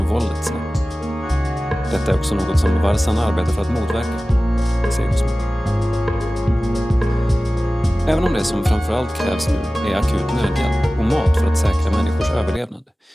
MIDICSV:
0, 0, Header, 1, 6, 480
1, 0, Start_track
1, 0, Tempo, 545455
1, 1857, Time_signature, 4, 2, 24, 8
1, 11056, End_track
2, 0, Start_track
2, 0, Title_t, "Mandolin"
2, 0, Program_c, 0, 25
2, 7618, Note_on_c, 0, 78, 99
2, 8089, Note_on_c, 0, 75, 94
2, 8112, Note_off_c, 0, 78, 0
2, 8539, Note_off_c, 0, 75, 0
2, 8580, Note_on_c, 0, 73, 86
2, 9048, Note_off_c, 0, 73, 0
2, 9051, Note_on_c, 0, 70, 85
2, 9289, Note_on_c, 0, 68, 84
2, 9301, Note_off_c, 0, 70, 0
2, 9537, Note_on_c, 0, 70, 82
2, 9540, Note_off_c, 0, 68, 0
2, 9601, Note_off_c, 0, 70, 0
2, 9768, Note_on_c, 0, 70, 81
2, 10219, Note_off_c, 0, 70, 0
2, 10255, Note_on_c, 0, 73, 79
2, 10479, Note_off_c, 0, 73, 0
2, 10498, Note_on_c, 0, 73, 86
2, 10563, Note_off_c, 0, 73, 0
2, 10742, Note_on_c, 0, 75, 80
2, 11056, Note_off_c, 0, 75, 0
2, 11056, End_track
3, 0, Start_track
3, 0, Title_t, "Accordion"
3, 0, Program_c, 1, 21
3, 0, Note_on_c, 1, 51, 72
3, 0, Note_on_c, 1, 58, 63
3, 0, Note_on_c, 1, 68, 70
3, 0, Note_on_c, 1, 73, 74
3, 1079, Note_on_c, 1, 66, 80
3, 1481, Note_off_c, 1, 68, 0
3, 3773, Note_off_c, 1, 51, 0
3, 3774, Note_on_c, 1, 53, 83
3, 3779, Note_off_c, 1, 66, 0
3, 4569, Note_on_c, 1, 68, 76
3, 7615, Note_off_c, 1, 53, 0
3, 7616, Note_on_c, 1, 51, 81
3, 8626, Note_on_c, 1, 66, 76
3, 9160, Note_off_c, 1, 68, 0
3, 11056, Note_off_c, 1, 51, 0
3, 11056, Note_off_c, 1, 58, 0
3, 11056, Note_off_c, 1, 66, 0
3, 11056, Note_off_c, 1, 73, 0
3, 11056, End_track
4, 0, Start_track
4, 0, Title_t, "Twelve-string acoustic guitar"
4, 0, Program_c, 2, 25
4, 0, Note_on_c, 2, 51, 78
4, 174, Note_on_c, 2, 61, 55
4, 414, Note_on_c, 2, 58, 63
4, 648, Note_off_c, 2, 61, 0
4, 652, Note_on_c, 2, 61, 53
4, 891, Note_off_c, 2, 58, 0
4, 894, Note_on_c, 2, 58, 67
4, 1135, Note_on_c, 2, 66, 57
4, 1376, Note_off_c, 2, 61, 0
4, 1379, Note_on_c, 2, 61, 58
4, 1618, Note_off_c, 2, 58, 0
4, 1622, Note_on_c, 2, 58, 49
4, 1852, Note_off_c, 2, 51, 0
4, 1862, Note_on_c, 2, 51, 81
4, 2093, Note_off_c, 2, 61, 0
4, 2097, Note_on_c, 2, 61, 56
4, 2334, Note_off_c, 2, 58, 0
4, 2337, Note_on_c, 2, 58, 64
4, 2575, Note_off_c, 2, 61, 0
4, 2578, Note_on_c, 2, 61, 58
4, 2818, Note_off_c, 2, 58, 0
4, 2822, Note_on_c, 2, 58, 68
4, 3048, Note_off_c, 2, 66, 0
4, 3058, Note_on_c, 2, 66, 59
4, 3295, Note_off_c, 2, 61, 0
4, 3299, Note_on_c, 2, 61, 62
4, 3535, Note_off_c, 2, 58, 0
4, 3539, Note_on_c, 2, 58, 57
4, 3777, Note_on_c, 2, 46, 80
4, 3779, Note_off_c, 2, 51, 0
4, 3831, Note_off_c, 2, 66, 0
4, 4020, Note_off_c, 2, 61, 0
4, 4023, Note_on_c, 2, 61, 52
4, 4261, Note_off_c, 2, 58, 0
4, 4264, Note_on_c, 2, 56, 63
4, 4500, Note_off_c, 2, 61, 0
4, 4504, Note_on_c, 2, 61, 59
4, 4741, Note_on_c, 2, 53, 71
4, 4978, Note_on_c, 2, 65, 62
4, 5215, Note_off_c, 2, 61, 0
4, 5218, Note_on_c, 2, 61, 62
4, 5449, Note_off_c, 2, 56, 0
4, 5460, Note_on_c, 2, 56, 53
4, 5687, Note_off_c, 2, 46, 0
4, 5697, Note_on_c, 2, 46, 82
4, 5931, Note_off_c, 2, 61, 0
4, 5935, Note_on_c, 2, 61, 56
4, 6167, Note_off_c, 2, 56, 0
4, 6177, Note_on_c, 2, 56, 64
4, 6411, Note_off_c, 2, 61, 0
4, 6415, Note_on_c, 2, 61, 57
4, 6643, Note_off_c, 2, 53, 0
4, 6654, Note_on_c, 2, 53, 65
4, 6887, Note_off_c, 2, 65, 0
4, 6898, Note_on_c, 2, 65, 61
4, 7133, Note_off_c, 2, 61, 0
4, 7136, Note_on_c, 2, 61, 58
4, 7371, Note_off_c, 2, 56, 0
4, 7382, Note_on_c, 2, 56, 51
4, 7615, Note_off_c, 2, 53, 0
4, 7617, Note_off_c, 2, 46, 0
4, 7619, Note_on_c, 2, 51, 74
4, 7671, Note_off_c, 2, 65, 0
4, 7673, Note_off_c, 2, 56, 0
4, 7857, Note_off_c, 2, 61, 0
4, 7860, Note_on_c, 2, 61, 56
4, 8095, Note_on_c, 2, 58, 64
4, 8331, Note_off_c, 2, 61, 0
4, 8334, Note_on_c, 2, 61, 62
4, 8574, Note_off_c, 2, 58, 0
4, 8578, Note_on_c, 2, 58, 69
4, 8817, Note_on_c, 2, 66, 61
4, 9050, Note_off_c, 2, 61, 0
4, 9053, Note_on_c, 2, 61, 61
4, 9288, Note_off_c, 2, 58, 0
4, 9291, Note_on_c, 2, 58, 53
4, 9518, Note_off_c, 2, 51, 0
4, 9529, Note_on_c, 2, 51, 82
4, 9768, Note_off_c, 2, 61, 0
4, 9772, Note_on_c, 2, 61, 57
4, 10008, Note_off_c, 2, 58, 0
4, 10012, Note_on_c, 2, 58, 67
4, 10248, Note_off_c, 2, 61, 0
4, 10252, Note_on_c, 2, 61, 59
4, 10493, Note_off_c, 2, 58, 0
4, 10496, Note_on_c, 2, 58, 71
4, 10722, Note_off_c, 2, 66, 0
4, 10733, Note_on_c, 2, 66, 62
4, 10971, Note_off_c, 2, 61, 0
4, 10975, Note_on_c, 2, 61, 63
4, 11056, Note_off_c, 2, 51, 0
4, 11056, Note_off_c, 2, 58, 0
4, 11056, Note_off_c, 2, 61, 0
4, 11056, Note_off_c, 2, 66, 0
4, 11056, End_track
5, 0, Start_track
5, 0, Title_t, "Upright bass"
5, 0, Program_c, 3, 32
5, 0, Note_on_c, 3, 39, 83
5, 1075, Note_off_c, 3, 39, 0
5, 1137, Note_on_c, 3, 37, 81
5, 2155, Note_off_c, 3, 37, 0
5, 2233, Note_on_c, 3, 39, 83
5, 3671, Note_off_c, 3, 39, 0
5, 3671, Note_on_c, 3, 34, 87
5, 3739, Note_off_c, 3, 34, 0
5, 3779, Note_on_c, 3, 34, 78
5, 4918, Note_off_c, 3, 34, 0
5, 4978, Note_on_c, 3, 32, 92
5, 5995, Note_off_c, 3, 32, 0
5, 6073, Note_on_c, 3, 34, 86
5, 6892, Note_off_c, 3, 34, 0
5, 6897, Note_on_c, 3, 29, 93
5, 7317, Note_off_c, 3, 29, 0
5, 7375, Note_on_c, 3, 29, 88
5, 7541, Note_off_c, 3, 29, 0
5, 7617, Note_on_c, 3, 39, 85
5, 8757, Note_off_c, 3, 39, 0
5, 8815, Note_on_c, 3, 37, 92
5, 9834, Note_off_c, 3, 37, 0
5, 9907, Note_on_c, 3, 39, 90
5, 11056, Note_off_c, 3, 39, 0
5, 11056, End_track
6, 0, Start_track
6, 0, Title_t, "Drums"
6, 177, Note_on_c, 9, 82, 70
6, 265, Note_off_c, 9, 82, 0
6, 309, Note_on_c, 9, 82, 41
6, 397, Note_off_c, 9, 82, 0
6, 411, Note_on_c, 9, 37, 72
6, 419, Note_on_c, 9, 82, 28
6, 499, Note_off_c, 9, 37, 0
6, 507, Note_off_c, 9, 82, 0
6, 657, Note_on_c, 9, 36, 90
6, 660, Note_on_c, 9, 82, 70
6, 745, Note_off_c, 9, 36, 0
6, 748, Note_off_c, 9, 82, 0
6, 797, Note_on_c, 9, 82, 41
6, 885, Note_off_c, 9, 82, 0
6, 902, Note_on_c, 9, 82, 31
6, 990, Note_off_c, 9, 82, 0
6, 1140, Note_on_c, 9, 82, 74
6, 1228, Note_off_c, 9, 82, 0
6, 1274, Note_on_c, 9, 82, 42
6, 1362, Note_off_c, 9, 82, 0
6, 1379, Note_on_c, 9, 82, 29
6, 1467, Note_off_c, 9, 82, 0
6, 1507, Note_on_c, 9, 37, 73
6, 1514, Note_on_c, 9, 36, 55
6, 1595, Note_off_c, 9, 37, 0
6, 1602, Note_off_c, 9, 36, 0
6, 1623, Note_on_c, 9, 82, 30
6, 1646, Note_off_c, 9, 82, 0
6, 1646, Note_on_c, 9, 82, 39
6, 1669, Note_off_c, 9, 82, 0
6, 1669, Note_on_c, 9, 82, 43
6, 1694, Note_off_c, 9, 82, 0
6, 1694, Note_on_c, 9, 82, 49
6, 1705, Note_off_c, 9, 82, 0
6, 1705, Note_on_c, 9, 82, 60
6, 1738, Note_off_c, 9, 82, 0
6, 1738, Note_on_c, 9, 82, 60
6, 1763, Note_off_c, 9, 82, 0
6, 1763, Note_on_c, 9, 82, 39
6, 1851, Note_off_c, 9, 82, 0
6, 1861, Note_on_c, 9, 36, 115
6, 1866, Note_on_c, 9, 82, 33
6, 1949, Note_off_c, 9, 36, 0
6, 1954, Note_off_c, 9, 82, 0
6, 2108, Note_on_c, 9, 82, 70
6, 2196, Note_off_c, 9, 82, 0
6, 2234, Note_on_c, 9, 36, 92
6, 2243, Note_on_c, 9, 82, 40
6, 2322, Note_off_c, 9, 36, 0
6, 2331, Note_off_c, 9, 82, 0
6, 2339, Note_on_c, 9, 37, 77
6, 2347, Note_on_c, 9, 82, 31
6, 2427, Note_off_c, 9, 37, 0
6, 2435, Note_off_c, 9, 82, 0
6, 2579, Note_on_c, 9, 36, 97
6, 2587, Note_on_c, 9, 82, 33
6, 2653, Note_off_c, 9, 82, 0
6, 2653, Note_on_c, 9, 82, 38
6, 2667, Note_off_c, 9, 36, 0
6, 2724, Note_off_c, 9, 82, 0
6, 2724, Note_on_c, 9, 82, 49
6, 2739, Note_off_c, 9, 82, 0
6, 2739, Note_on_c, 9, 82, 22
6, 2746, Note_off_c, 9, 82, 0
6, 2746, Note_on_c, 9, 82, 26
6, 2775, Note_off_c, 9, 82, 0
6, 2775, Note_on_c, 9, 82, 56
6, 2794, Note_off_c, 9, 82, 0
6, 2794, Note_on_c, 9, 82, 33
6, 2812, Note_off_c, 9, 82, 0
6, 2812, Note_on_c, 9, 82, 36
6, 2827, Note_off_c, 9, 82, 0
6, 2827, Note_on_c, 9, 82, 32
6, 2915, Note_off_c, 9, 82, 0
6, 3059, Note_on_c, 9, 36, 55
6, 3065, Note_on_c, 9, 82, 79
6, 3147, Note_off_c, 9, 36, 0
6, 3153, Note_off_c, 9, 82, 0
6, 3198, Note_on_c, 9, 82, 40
6, 3286, Note_off_c, 9, 82, 0
6, 3306, Note_on_c, 9, 82, 33
6, 3394, Note_off_c, 9, 82, 0
6, 3431, Note_on_c, 9, 37, 76
6, 3519, Note_off_c, 9, 37, 0
6, 3545, Note_on_c, 9, 82, 77
6, 3633, Note_off_c, 9, 82, 0
6, 3680, Note_on_c, 9, 82, 41
6, 3768, Note_off_c, 9, 82, 0
6, 3778, Note_on_c, 9, 36, 117
6, 3786, Note_on_c, 9, 82, 33
6, 3866, Note_off_c, 9, 36, 0
6, 3874, Note_off_c, 9, 82, 0
6, 4029, Note_on_c, 9, 82, 33
6, 4062, Note_off_c, 9, 82, 0
6, 4062, Note_on_c, 9, 82, 44
6, 4094, Note_off_c, 9, 82, 0
6, 4094, Note_on_c, 9, 82, 53
6, 4127, Note_off_c, 9, 82, 0
6, 4127, Note_on_c, 9, 82, 62
6, 4161, Note_off_c, 9, 82, 0
6, 4161, Note_on_c, 9, 82, 37
6, 4249, Note_off_c, 9, 82, 0
6, 4259, Note_on_c, 9, 37, 68
6, 4267, Note_on_c, 9, 82, 33
6, 4347, Note_off_c, 9, 37, 0
6, 4355, Note_off_c, 9, 82, 0
6, 4498, Note_on_c, 9, 36, 102
6, 4507, Note_on_c, 9, 82, 72
6, 4586, Note_off_c, 9, 36, 0
6, 4595, Note_off_c, 9, 82, 0
6, 4645, Note_on_c, 9, 82, 44
6, 4733, Note_off_c, 9, 82, 0
6, 4748, Note_on_c, 9, 82, 34
6, 4836, Note_off_c, 9, 82, 0
6, 4986, Note_on_c, 9, 82, 74
6, 5074, Note_off_c, 9, 82, 0
6, 5119, Note_on_c, 9, 82, 42
6, 5207, Note_off_c, 9, 82, 0
6, 5221, Note_on_c, 9, 82, 32
6, 5309, Note_off_c, 9, 82, 0
6, 5348, Note_on_c, 9, 37, 78
6, 5352, Note_on_c, 9, 36, 58
6, 5436, Note_off_c, 9, 37, 0
6, 5440, Note_off_c, 9, 36, 0
6, 5461, Note_on_c, 9, 82, 81
6, 5549, Note_off_c, 9, 82, 0
6, 5599, Note_on_c, 9, 82, 45
6, 5687, Note_off_c, 9, 82, 0
6, 5697, Note_on_c, 9, 36, 112
6, 5785, Note_off_c, 9, 36, 0
6, 5838, Note_on_c, 9, 82, 32
6, 5926, Note_off_c, 9, 82, 0
6, 5942, Note_on_c, 9, 82, 75
6, 6030, Note_off_c, 9, 82, 0
6, 6072, Note_on_c, 9, 36, 96
6, 6077, Note_on_c, 9, 82, 37
6, 6160, Note_off_c, 9, 36, 0
6, 6165, Note_off_c, 9, 82, 0
6, 6173, Note_on_c, 9, 37, 69
6, 6181, Note_on_c, 9, 82, 31
6, 6261, Note_off_c, 9, 37, 0
6, 6269, Note_off_c, 9, 82, 0
6, 6418, Note_on_c, 9, 36, 102
6, 6420, Note_on_c, 9, 82, 71
6, 6506, Note_off_c, 9, 36, 0
6, 6508, Note_off_c, 9, 82, 0
6, 6558, Note_on_c, 9, 82, 41
6, 6646, Note_off_c, 9, 82, 0
6, 6663, Note_on_c, 9, 82, 32
6, 6751, Note_off_c, 9, 82, 0
6, 6898, Note_on_c, 9, 36, 57
6, 6902, Note_on_c, 9, 82, 78
6, 6986, Note_off_c, 9, 36, 0
6, 6990, Note_off_c, 9, 82, 0
6, 7036, Note_on_c, 9, 82, 43
6, 7124, Note_off_c, 9, 82, 0
6, 7142, Note_on_c, 9, 82, 30
6, 7230, Note_off_c, 9, 82, 0
6, 7268, Note_on_c, 9, 37, 75
6, 7356, Note_off_c, 9, 37, 0
6, 7385, Note_on_c, 9, 82, 77
6, 7473, Note_off_c, 9, 82, 0
6, 7617, Note_on_c, 9, 36, 110
6, 7624, Note_on_c, 9, 82, 33
6, 7705, Note_off_c, 9, 36, 0
6, 7712, Note_off_c, 9, 82, 0
6, 7996, Note_on_c, 9, 82, 66
6, 8084, Note_off_c, 9, 82, 0
6, 8096, Note_on_c, 9, 37, 68
6, 8104, Note_on_c, 9, 82, 31
6, 8184, Note_off_c, 9, 37, 0
6, 8192, Note_off_c, 9, 82, 0
6, 8335, Note_on_c, 9, 36, 93
6, 8345, Note_on_c, 9, 82, 69
6, 8423, Note_off_c, 9, 36, 0
6, 8433, Note_off_c, 9, 82, 0
6, 8481, Note_on_c, 9, 82, 41
6, 8569, Note_off_c, 9, 82, 0
6, 8584, Note_on_c, 9, 82, 32
6, 8672, Note_off_c, 9, 82, 0
6, 8824, Note_on_c, 9, 82, 74
6, 8912, Note_off_c, 9, 82, 0
6, 8957, Note_on_c, 9, 82, 44
6, 9045, Note_off_c, 9, 82, 0
6, 9063, Note_on_c, 9, 82, 29
6, 9104, Note_off_c, 9, 82, 0
6, 9104, Note_on_c, 9, 82, 25
6, 9139, Note_off_c, 9, 82, 0
6, 9139, Note_on_c, 9, 82, 21
6, 9187, Note_on_c, 9, 37, 74
6, 9189, Note_on_c, 9, 36, 56
6, 9220, Note_off_c, 9, 82, 0
6, 9220, Note_on_c, 9, 82, 14
6, 9265, Note_off_c, 9, 82, 0
6, 9265, Note_on_c, 9, 82, 11
6, 9275, Note_off_c, 9, 37, 0
6, 9277, Note_off_c, 9, 36, 0
6, 9299, Note_off_c, 9, 82, 0
6, 9299, Note_on_c, 9, 82, 72
6, 9387, Note_off_c, 9, 82, 0
6, 9436, Note_on_c, 9, 82, 43
6, 9524, Note_off_c, 9, 82, 0
6, 9535, Note_on_c, 9, 36, 100
6, 9537, Note_on_c, 9, 82, 31
6, 9623, Note_off_c, 9, 36, 0
6, 9625, Note_off_c, 9, 82, 0
6, 9777, Note_on_c, 9, 82, 67
6, 9865, Note_off_c, 9, 82, 0
6, 9909, Note_on_c, 9, 36, 90
6, 9910, Note_on_c, 9, 82, 38
6, 9997, Note_off_c, 9, 36, 0
6, 9998, Note_off_c, 9, 82, 0
6, 10006, Note_on_c, 9, 37, 70
6, 10015, Note_on_c, 9, 82, 29
6, 10094, Note_off_c, 9, 37, 0
6, 10103, Note_off_c, 9, 82, 0
6, 10254, Note_on_c, 9, 36, 93
6, 10324, Note_on_c, 9, 82, 67
6, 10342, Note_off_c, 9, 36, 0
6, 10395, Note_off_c, 9, 82, 0
6, 10395, Note_on_c, 9, 82, 37
6, 10483, Note_off_c, 9, 82, 0
6, 10501, Note_on_c, 9, 82, 31
6, 10544, Note_off_c, 9, 82, 0
6, 10544, Note_on_c, 9, 82, 23
6, 10581, Note_off_c, 9, 82, 0
6, 10581, Note_on_c, 9, 82, 20
6, 10635, Note_off_c, 9, 82, 0
6, 10635, Note_on_c, 9, 82, 16
6, 10662, Note_off_c, 9, 82, 0
6, 10662, Note_on_c, 9, 82, 12
6, 10707, Note_off_c, 9, 82, 0
6, 10707, Note_on_c, 9, 82, 10
6, 10734, Note_on_c, 9, 36, 52
6, 10795, Note_off_c, 9, 82, 0
6, 10809, Note_on_c, 9, 82, 42
6, 10822, Note_off_c, 9, 36, 0
6, 10897, Note_off_c, 9, 82, 0
6, 10982, Note_on_c, 9, 82, 29
6, 11056, Note_off_c, 9, 82, 0
6, 11056, End_track
0, 0, End_of_file